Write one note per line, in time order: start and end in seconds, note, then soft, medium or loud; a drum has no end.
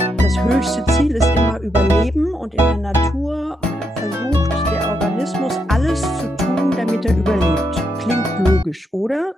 0.00 0.15 B2 medium
0.00 0.18 F#3 medium
0.00 0.46 B3 medium
0.00 0.46 D#4 medium
0.00 0.05 A5 loud
0.19 0.51 F#3 medium
0.19 0.67 B5 loud
0.19 pandeiro medium
0.19 tamborim medium
0.19 shaker medium
0.19 surdo loud
0.36 0.50 B4 soft
0.36 0.51 D#5 soft
0.36 0.51 F#5 soft
0.36 pandeiro soft
0.36 shaker soft
0.51 0.81 F#3 medium
0.51 0.82 B3 soft
0.51 0.82 D#4 medium
0.51 0.68 F#4 medium
0.51 0.67 B4 medium
0.51 0.66 D#5 medium
0.51 0.65 F#5 medium
0.51 pandeiro medium
0.51 tamborim medium
0.51 shaker medium
0.66 0.85 B4 soft
0.66 0.84 D#5 soft
0.66 0.84 F#5 medium
0.66 pandeiro medium
0.66 shaker medium
0.87 0.99 G#3 loud
0.87 0.99 B3 medium
0.87 0.99 E4 medium
0.87 0.98 G#4 medium
0.87 0.98 B4 medium
0.87 0.99 B4 loud
0.87 0.98 E5 medium
0.87 0.99 E5 loud
0.87 0.99 G#5 medium
0.87 surdo loud
1.20 1.32 G#3 medium
1.20 1.32 B3 medium
1.20 1.32 E4 medium
1.20 1.32 G#4 medium
1.20 1.32 B4 medium
1.20 1.33 B4 medium
1.20 1.32 E5 medium
1.20 1.33 E5 medium
1.20 1.33 G#5 medium
1.20 surdo loud
1.36 1.49 G#3 loud
1.36 1.49 B3 medium
1.36 1.49 E4 loud
1.36 1.49 G#4 medium
1.36 1.49 B4 medium
1.36 1.49 E5 medium
1.36 1.48 E5 medium
1.36 1.49 G#5 medium
1.36 surdo loud
1.75 1.86 G#3 medium
1.75 1.86 B3 medium
1.75 1.86 E4 medium
1.75 1.85 G#4 medium
1.75 1.85 B4 medium
1.75 1.86 B4 medium
1.75 1.85 E5 medium
1.75 1.86 E5 medium
1.75 1.86 G#5 medium
1.75 surdo loud
1.89 2.01 G#3 medium
1.89 2.01 B3 loud
1.89 2.01 E4 medium
1.89 2.01 G#4 medium
1.89 2.01 B4 loud
1.89 2.01 B4 medium
1.89 2.01 E5 loud
1.89 2.02 E5 medium
1.89 2.01 G#5 medium
1.89 surdo loud
2.58 2.71 G#3 loud
2.58 2.71 B3 loud
2.58 2.71 E4 loud
2.58 2.70 G#4 medium
2.58 2.70 B4 medium
2.58 2.70 E5 loud
2.58 2.70 E5 medium
2.58 2.70 G#5 medium
2.58 surdo loud
2.94 3.06 G#3 medium
2.94 3.06 B3 loud
2.94 3.06 E4 loud
2.94 3.05 G#4 loud
2.94 3.06 B4 loud
2.94 3.06 B4 medium
2.94 3.05 E5 medium
2.94 3.06 E5 medium
2.94 3.06 G#5 loud
2.94 surdo loud
3.63 4.29 A2 medium
3.63 3.84 G#3 medium
3.63 3.84 C#4 medium
3.63 3.85 E4 medium
3.63 3.79 A4 medium
3.63 3.79 C#5 medium
3.63 3.80 E5 medium
3.63 3.79 G#5 medium
3.63 pandeiro medium
3.63 tamborim medium
3.63 low agogo medium
3.63 shaker medium
3.63 surdo medium
3.80 4.11 C#5 soft
3.80 4.11 E5 soft
3.80 4.11 G#5 soft
3.80 pandeiro soft
3.80 tamborim medium
3.80 shaker soft
3.96 4.30 G#3 soft
3.96 4.30 C#4 medium
3.96 4.30 E4 medium
3.96 4.13 D5 medium
3.96 pandeiro medium
3.96 tamborim medium
4.11 4.22 A4 medium
4.11 4.31 C5 medium
4.11 4.22 C#5 medium
4.11 4.23 E5 medium
4.11 4.23 G#5 medium
4.11 pandeiro medium
4.11 shaker medium
4.32 4.98 E3 medium
4.32 4.50 C#5 medium
4.32 pandeiro medium
4.32 shaker medium
4.32 surdo loud
4.50 4.79 G#3 medium
4.50 4.80 C#4 medium
4.50 4.80 E4 medium
4.50 4.64 C#5 soft
4.50 4.68 D5 medium
4.50 4.65 E5 soft
4.50 4.65 G#5 soft
4.50 pandeiro soft
4.50 tamborim medium
4.50 high agogo medium
4.50 shaker soft
4.65 4.82 A4 medium
4.65 4.81 C#5 medium
4.65 4.80 E5 medium
4.65 4.82 E5 medium
4.65 4.79 G#5 medium
4.65 pandeiro medium
4.65 high agogo medium
4.65 shaker medium
4.65 surdo medium
4.80 5.29 C#4 medium
4.80 5.29 E4 medium
4.80 5.29 A4 medium
4.80 4.99 C#5 soft
4.80 4.98 E5 soft
4.80 5.49 E5 medium
4.80 4.98 G#5 soft
4.80 pandeiro medium
4.80 tamborim medium
4.80 shaker medium
5.00 5.67 F#3 medium
5.00 5.32 F#4 medium
5.00 5.34 A4 medium
5.00 5.34 C#5 medium
5.00 5.35 E5 medium
5.00 pandeiro medium
5.00 tamborim medium
5.00 low agogo medium
5.00 shaker medium
5.00 surdo soft
5.20 pandeiro soft
5.20 shaker soft
5.34 5.81 C#4 medium
5.34 5.82 E4 medium
5.34 5.49 F#4 soft
5.34 5.49 A4 soft
5.34 5.82 A4 medium
5.34 5.50 C#5 soft
5.34 5.50 E5 medium
5.34 pandeiro medium
5.34 low agogo medium
5.50 5.61 F#4 medium
5.50 5.61 A4 medium
5.50 5.61 C#5 medium
5.50 5.61 E5 medium
5.50 pandeiro medium
5.50 tamborim medium
5.50 shaker medium
5.70 6.36 C#3 medium
5.70 pandeiro medium
5.70 tamborim medium
5.70 high agogo medium
5.70 shaker medium
5.70 surdo loud
5.88 6.34 C#4 medium
5.88 6.35 E4 medium
5.88 6.35 A4 medium
5.88 6.02 A4 soft
5.88 6.03 C#5 soft
5.88 6.03 E5 soft
5.88 pandeiro soft
5.88 high agogo medium
5.88 shaker soft
6.03 6.20 F#4 medium
6.03 6.19 A4 medium
6.03 6.19 C#5 medium
6.03 6.18 E5 medium
6.03 pandeiro medium
6.03 tamborim medium
6.03 high agogo medium
6.19 6.37 A4 soft
6.19 6.37 C#5 soft
6.19 6.36 E5 medium
6.19 pandeiro medium
6.19 shaker medium
6.39 7.05 F#3 medium
6.39 6.68 B3 medium
6.39 6.55 D4 medium
6.39 6.69 D4 medium
6.39 6.55 A4 medium
6.39 6.69 A4 medium
6.39 6.56 B4 medium
6.39 6.56 D5 medium
6.39 pandeiro medium
6.39 tamborim medium
6.39 low agogo medium
6.39 shaker medium
6.39 surdo medium
6.57 6.87 A4 soft
6.57 6.88 B4 soft
6.57 6.88 D5 medium
6.57 pandeiro soft
6.57 tamborim medium
6.57 shaker soft
6.72 7.19 B3 soft
6.72 7.19 D4 medium
6.72 7.20 A4 medium
6.72 pandeiro soft
6.72 tamborim medium
6.88 6.98 D4 medium
6.88 6.99 A4 medium
6.88 6.99 B4 medium
6.88 6.99 D5 medium
6.88 pandeiro medium
6.88 shaker medium
7.08 7.56 F#3 medium
7.08 pandeiro medium
7.08 shaker medium
7.08 surdo medium
7.26 7.55 B3 medium
7.26 7.55 D4 medium
7.26 7.40 A4 soft
7.26 7.55 A4 medium
7.26 7.40 B4 soft
7.26 7.41 D5 medium
7.26 pandeiro soft
7.26 tamborim medium
7.26 high agogo medium
7.26 shaker soft
7.40 7.57 D4 medium
7.40 7.57 A4 medium
7.40 7.56 B4 medium
7.40 7.55 D5 medium
7.40 8.07 E5 medium
7.40 pandeiro medium
7.40 high agogo medium
7.40 surdo medium
7.57 8.04 E3 medium
7.57 8.05 B3 medium
7.57 8.05 D4 medium
7.57 7.75 A4 soft
7.57 7.75 B4 soft
7.57 7.74 D5 soft
7.57 pandeiro medium
7.57 tamborim medium
7.57 shaker medium
7.76 8.42 G#2 medium
7.76 8.08 E4 medium
7.76 8.08 G#4 medium
7.76 8.08 B4 medium
7.76 8.09 D5 medium
7.76 pandeiro medium
7.76 tamborim medium
7.76 low agogo medium
7.76 shaker medium
7.76 surdo medium
7.95 pandeiro soft
7.95 shaker soft
8.09 8.57 E3 medium
8.09 8.57 B3 medium
8.09 8.57 D4 medium
8.09 8.24 E4 medium
8.09 8.24 G#4 medium
8.09 8.25 B4 medium
8.09 8.25 D5 medium
8.09 8.45 F#5 medium
8.09 pandeiro medium
8.09 low agogo medium
8.25 8.36 E4 medium
8.25 8.36 G#4 medium
8.25 8.36 B4 medium
8.25 8.36 D5 medium
8.25 pandeiro medium
8.25 tamborim medium
8.25 shaker medium
8.45 8.63 G#2 medium
8.45 8.63 F#5 medium
8.45 pandeiro medium
8.45 tamborim medium
8.45 high agogo medium
8.45 shaker medium
8.45 surdo loud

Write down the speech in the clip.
das höchste Ziel ist immer Überleben und in der Natur versucht der Organismus alles zu tun, damit er überlebt. Klingt logisch, oder?